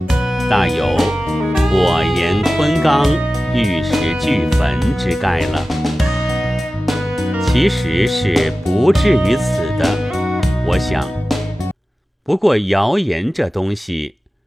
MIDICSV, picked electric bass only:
0, 0, Header, 1, 2, 480
1, 0, Start_track
1, 0, Key_signature, 5, "major"
1, 0, Tempo, 590551
1, 75, Time_signature, 5, 3, 24, 8
1, 9519, End_track
2, 0, Start_track
2, 0, Title_t, "Picked electric bass"
2, 0, Program_c, 0, 34
2, 77, Note_on_c, 0, 35, 74
2, 383, Note_off_c, 0, 35, 0
2, 443, Note_on_c, 0, 35, 88
2, 542, Note_off_c, 0, 35, 0
2, 676, Note_on_c, 0, 30, 79
2, 983, Note_off_c, 0, 30, 0
2, 1032, Note_on_c, 0, 39, 86
2, 1238, Note_off_c, 0, 39, 0
2, 1282, Note_on_c, 0, 35, 86
2, 1586, Note_off_c, 0, 35, 0
2, 1637, Note_on_c, 0, 35, 89
2, 1739, Note_off_c, 0, 35, 0
2, 1878, Note_on_c, 0, 30, 85
2, 2183, Note_off_c, 0, 30, 0
2, 2234, Note_on_c, 0, 39, 92
2, 2439, Note_off_c, 0, 39, 0
2, 2476, Note_on_c, 0, 35, 85
2, 2783, Note_off_c, 0, 35, 0
2, 2824, Note_on_c, 0, 35, 88
2, 2931, Note_off_c, 0, 35, 0
2, 3077, Note_on_c, 0, 30, 80
2, 3383, Note_off_c, 0, 30, 0
2, 3429, Note_on_c, 0, 39, 91
2, 3636, Note_off_c, 0, 39, 0
2, 3680, Note_on_c, 0, 35, 84
2, 3985, Note_off_c, 0, 35, 0
2, 4032, Note_on_c, 0, 35, 90
2, 4136, Note_off_c, 0, 35, 0
2, 4277, Note_on_c, 0, 30, 80
2, 4583, Note_off_c, 0, 30, 0
2, 4637, Note_on_c, 0, 39, 84
2, 4841, Note_off_c, 0, 39, 0
2, 4874, Note_on_c, 0, 35, 77
2, 5181, Note_off_c, 0, 35, 0
2, 5236, Note_on_c, 0, 35, 90
2, 5338, Note_off_c, 0, 35, 0
2, 5479, Note_on_c, 0, 32, 77
2, 5784, Note_off_c, 0, 32, 0
2, 5840, Note_on_c, 0, 42, 84
2, 6043, Note_off_c, 0, 42, 0
2, 6075, Note_on_c, 0, 35, 84
2, 6382, Note_off_c, 0, 35, 0
2, 6435, Note_on_c, 0, 35, 89
2, 6537, Note_off_c, 0, 35, 0
2, 6673, Note_on_c, 0, 32, 80
2, 6981, Note_off_c, 0, 32, 0
2, 7037, Note_on_c, 0, 42, 91
2, 7241, Note_off_c, 0, 42, 0
2, 7277, Note_on_c, 0, 35, 76
2, 7583, Note_off_c, 0, 35, 0
2, 7637, Note_on_c, 0, 35, 100
2, 7739, Note_off_c, 0, 35, 0
2, 7878, Note_on_c, 0, 32, 82
2, 8184, Note_off_c, 0, 32, 0
2, 8240, Note_on_c, 0, 42, 79
2, 8443, Note_off_c, 0, 42, 0
2, 8478, Note_on_c, 0, 35, 75
2, 8785, Note_off_c, 0, 35, 0
2, 8837, Note_on_c, 0, 35, 91
2, 8939, Note_off_c, 0, 35, 0
2, 9068, Note_on_c, 0, 32, 85
2, 9379, Note_off_c, 0, 32, 0
2, 9424, Note_on_c, 0, 42, 80
2, 9519, Note_off_c, 0, 42, 0
2, 9519, End_track
0, 0, End_of_file